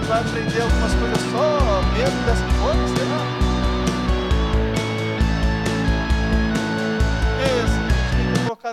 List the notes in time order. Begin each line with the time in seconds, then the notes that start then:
Already playing: D3 A3 D4 E4 A4 D5 E5 D6
0.01 G#1 E3 A3 D4 F#5, snare
0.14 snare
0.23 A1 D3 E3 A3 D4, snare
0.35 G#5
0.46 B1 E3 A3 D4, snare
0.59 snare
0.69 B1 B2 F#3 B3 D4 F#4 D5 F#5 B5 D6, kick, crash
0.92 B2 F#3 B3 D4, kick, crash
1.04 F#5
1.14 B2 F#3 B3 D4 F#4 F#5, snare, crash
1.24 D5
1.37 B2 F#3 B3 D4, crash
1.58 B1 B2 F#3 B3 D4 F#4 D5, kick, crash
1.63 F#4
1.81 B2 F#3 B3 D4 F#4, kick, crash
1.92 E5
2.00 F#5
2.06 B2 F#3 B3 D4 F#4, snare, crash
2.13 F#5
2.26 B2 F#3 B3 D4 F#4, kick, crash
2.47 B1 B2 F#3 D5, kick, crash
2.51 B3 D4 F#4
2.73 B2 F#3 B3 D4, kick, crash
2.95 B2 F#3 B3 D4 F#4, snare, crash
3.18 B2 F#3 B3 D4, crash
3.40 B1 B2 F#3 B3 D4 F#4, kick, crash
3.61 B2 F#3 B3 F#4, kick, crash
3.65 B3 D4
3.84 B2 F#3 B3 D4 F#4 D5, snare, crash
4.06 B2 F#3 B3 D4 F#4 C#5, kick, crash
4.30 A1 A2 E3 A3 C#4 E4 A4 E5 C#6, kick, crash
4.52 A2 E3 A3 C#4 E4, kick, crash
4.74 A2 E3 A3 C#4 E4 A4 C#6, snare, crash
4.98 A2 E3 A3 C#4 E4, crash
5.18 A1 A2 E3 A3 C#4 A5, kick, crash
5.22 E4 A4
5.41 A2 E3 A3 C#4 A4, kick, crash
5.46 E4
5.65 A2 E3 A3 C#4 E4 A4, snare, crash
5.85 A2 E3 A4 G#5, kick, crash
5.89 A3 C#4 E4
6.05 G#5
6.09 A1 A2 E3 A3 C#4 E4 A4, kick, crash
6.32 A2 E3 A3 C#4 E4, kick, crash
6.51 F#5
6.55 A2 E3 A3 C#4 E4 A4, snare, crash
6.78 A2 E3 A3 C#4 E4, crash
7.00 A1 A2 E3 A3 C#4 E4 A4, kick, crash
7.22 A2 E3 A3 C#4 E4 A4, kick, crash
7.42 A2 E3 A3 E5, crash
7.46 C#4 E4 A4, snare
7.65 A2 E3 A3 A4 F#5, kick, crash
7.69 C#4 E4
7.89 B1 B2 F#3 B3 D4 F#4 B4 D5 F#5 G#5 D6, kick, crash
8.12 B2 F#3 B3 D4 F#4 A5, kick, crash
8.34 B2 F#3 B3 D4 F#4, snare, crash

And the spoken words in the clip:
vai aprender algumas coisas só mesmo dessa forma, será? Porque assim, a gente tenta colocar